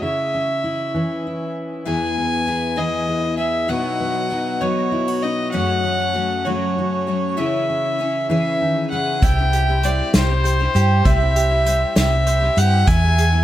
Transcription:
0.02 steel-string acoustic guitar C#3 E4, fiddle E5
0.34 steel-string acoustic guitar C#4
0.64 steel-string acoustic guitar E4
0.94 steel-string acoustic guitar E3 C#4
1.27 steel-string acoustic guitar E4
1.85 steel-string acoustic guitar E2, twelve-string acoustic guitar E3 B3 E4 G#4, fiddle G#5
2.18 steel-string acoustic guitar B3
2.46 twelve-string acoustic guitar E3 B3 E4 G#4
2.76 twelve-string acoustic guitar E3 B3 E4 G#4, fiddle D#5
3.09 steel-string acoustic guitar G#4
3.37 twelve-string acoustic guitar B3 E4 G#4, fiddle E5
3.68 twelve-string acoustic guitar B2 F#3 B3 D#4 F#4, fiddle F#5
4.01 steel-string acoustic guitar B3
4.30 twelve-string acoustic guitar F#3 B3 D#4 F#4
4.61 twelve-string acoustic guitar B2 F#3 B3 D#4 F#4, fiddle C#5
4.92 steel-string acoustic guitar E4
5.08 steel-string acoustic guitar F#4
5.22 twelve-string acoustic guitar B3 D#4 F#4, fiddle D#5
5.51 twelve-string acoustic guitar F#2 C#3 F#3 A3 C#4 F#4, fiddle F#5
5.85 steel-string acoustic guitar A3
6.13 twelve-string acoustic guitar F#3 A3 C#4 F#4
6.44 twelve-string acoustic guitar F#2 C#3 F#3 A3 C#4 F#4, fiddle C#5
6.78 steel-string acoustic guitar F#4
7.07 twelve-string acoustic guitar F#3 A3 C#4 F#4
7.37 twelve-string acoustic guitar C#3 E3 C#4 E4 G#4, fiddle E5
7.70 steel-string acoustic guitar C#4
7.99 twelve-string acoustic guitar E3 C#4 E4 G#4
8.30 twelve-string acoustic guitar C#3 E3 C#4 G#4, fiddle E5
8.61 steel-string acoustic guitar D#3
8.90 steel-string acoustic guitar C#3, twelve-string acoustic guitar C#4 E4 G#4, fiddle F#5
9.22 fingered electric bass C2, twelve-string acoustic guitar C3 G3 C4 E4 G4, mandolin E4, fiddle G5, kick, closed hi-hat
9.38 twelve-string acoustic guitar C4 E4 G4
9.53 mandolin G4, closed hi-hat
9.68 twelve-string acoustic guitar C4 E4 G4
9.83 twelve-string acoustic guitar G3 C4 E4 G4, mandolin C5, fiddle D5, closed hi-hat
10.13 fingered electric bass C2, twelve-string acoustic guitar C3 G3 C4 E4 G4, fiddle C5, snare, closed hi-hat
10.29 twelve-string acoustic guitar C4 E4 G4
10.44 mandolin C5, closed hi-hat
10.59 twelve-string acoustic guitar C4 E4 G4
10.74 fingered electric bass G2, twelve-string acoustic guitar G3 C4 E4 G4, mandolin G4, closed hi-hat
11.05 fingered electric bass C2, twelve-string acoustic guitar C3 G3 C4 E4 G4, mandolin E4, fiddle E5, kick, closed hi-hat
11.20 twelve-string acoustic guitar C4 E4 G4
11.36 mandolin G4, closed hi-hat
11.50 twelve-string acoustic guitar C4 E4 G4
11.64 twelve-string acoustic guitar G3 C4 E4 G4, mandolin C5, closed hi-hat
11.95 fingered electric bass C2, twelve-string acoustic guitar C3 G3 C4 E4 G4, fiddle E5, snare, closed hi-hat
12.10 twelve-string acoustic guitar C4 E4 G4
12.27 mandolin C5, closed hi-hat
12.40 twelve-string acoustic guitar C4 E4 G4
12.55 fingered electric bass G2, twelve-string acoustic guitar G3 C4 E4 G4, mandolin G4, fiddle F#5, closed hi-hat
12.86 fingered electric bass E2, twelve-string acoustic guitar E3 B3 E4 G#4, mandolin E4, fiddle G#5, kick, closed hi-hat
13.01 twelve-string acoustic guitar B3 E4 G#4
13.18 mandolin G#4, closed hi-hat
13.32 twelve-string acoustic guitar B3 E4 G#4

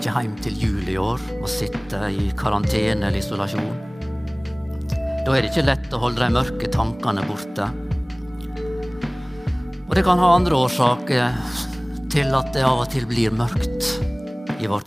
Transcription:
Already playing: tine electric piano F#3 A3 B3 D4, analog synth pad B3 A4 F#5, vibraphone D5
0.37 sub bass A1, closed hi-hat
0.63 kick, closed hi-hat
0.81 analog synth pad A4, closed hi-hat
1.28 vibraphone B4, closed hi-hat
1.54 closed hi-hat
1.73 sub bass G1, finger snap, snare, closed hi-hat
2.19 sub bass B1, kick, closed hi-hat
2.45 closed hi-hat
2.59 tine electric piano E3 G3
2.64 sub bass C2, tine electric piano B2, analog synth pad D4 E5, vibraphone C5, kick, closed hi-hat
2.70 tine electric piano D4
3.09 vibraphone D5, kick, closed hi-hat
3.35 closed hi-hat
3.55 finger snap, snare, closed hi-hat
4.01 sub bass D2, closed hi-hat
4.27 closed hi-hat
4.45 closed hi-hat
4.92 vibraphone E5, kick, closed hi-hat
5.18 closed hi-hat
5.37 sub bass C2, finger snap, snare, closed hi-hat
5.64 kick
5.83 sub bass F#1, closed hi-hat
6.10 closed hi-hat
6.23 tine electric piano F#3 A3
6.28 sub bass G1, analog synth pad B3 A4 F#5, tine electric piano B3, vibraphone B4, kick, closed hi-hat
6.34 tine electric piano C4
6.40 tine electric piano D4
6.74 vibraphone D5, kick, closed hi-hat
7.00 closed hi-hat
7.20 finger snap, snare, closed hi-hat
7.65 sub bass A1, closed hi-hat
7.91 kick, closed hi-hat
8.10 closed hi-hat
8.56 vibraphone A4, closed hi-hat
8.83 closed hi-hat
9.01 sub bass G1, finger snap, snare, closed hi-hat
9.47 sub bass F#1, kick, closed hi-hat
9.73 closed hi-hat
9.88 sub bass G1, tine electric piano F#3 A3, kick
9.92 tine electric piano A#3, vibraphone B4, closed hi-hat
9.99 tine electric piano B3 D4
10.19 closed hi-hat
10.38 vibraphone D5, kick, closed hi-hat
10.64 closed hi-hat
10.84 finger snap, snare, closed hi-hat
11.10 closed hi-hat
11.29 sub bass A1, closed hi-hat
11.55 closed hi-hat
11.73 closed hi-hat
12.20 vibraphone E5, closed hi-hat
12.46 closed hi-hat
12.65 sub bass G1, finger snap, snare, closed hi-hat
12.91 closed hi-hat
13.11 sub bass F#1, closed hi-hat
13.36 closed hi-hat
13.51 tine electric piano F#3 A3
13.56 sub bass G1, analog synth pad B3 A4 F#5, tine electric piano B3, vibraphone B4, kick, closed hi-hat
13.61 tine electric piano D4
14.01 vibraphone D5, kick, closed hi-hat
14.27 closed hi-hat
14.46 finger snap, snare, closed hi-hat

